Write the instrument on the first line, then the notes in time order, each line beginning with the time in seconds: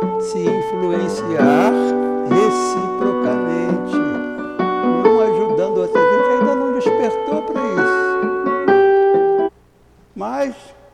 steel-string acoustic guitar
Already playing: F#2 C#4 A4
0.01 F#3
0.47 C#3 A4
0.92 G2
1.17 A2
1.39 B2 B3 D4 G4
2.31 F#2 F#4
2.77 F#3
3.01 B3
3.24 B2 D4
3.69 F#3
3.93 D4
4.14 F#2
4.38 D4
4.59 F#3 F#4
4.83 B3
5.04 A2 A4
5.49 A3
5.94 A2 B4
6.19 C#4
6.41 A3
6.85 A2 A4
7.31 A3
7.55 C#4
7.77 A2 F#4
8.22 A3
8.46 C#4
8.68 A2 G4
9.14 E3
9.38 E4